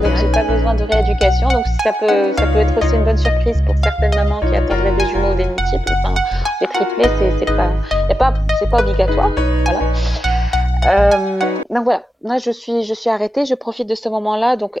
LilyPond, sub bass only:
\new Staff \with { instrumentName = "Sub bass" } { \clef bass \time 4/4 \key b \lydian \tempo 4 = 103 b,,8. ais,,8. ais,,8 b,,8. ais,,16 r4 | cis,8. cis,8. b,,8 cis,8. cis,8. b,,8 | fis,,8. eis,,8. eis,,8 fis,,8. eis,,16 r4 | gis,,8. gis,,8. fis,,8 gis,,8. gis,,8. fis,,8 |
b,,8. ais,,8. ais,,8 b,,8. ais,,16 r4 | }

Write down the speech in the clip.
Donc j'ai pas besoin de rééducation. Donc ça peut, ça peut être aussi une bonne surprise pour certaines mamans qui attendraient des jumeaux ou des multiples, enfin des triplés. C'est, c'est pas, y a pas, c'est pas obligatoire. Voilà. Euh, donc voilà, moi je suis, je suis arrêtée, je profite de ce moment-là, donc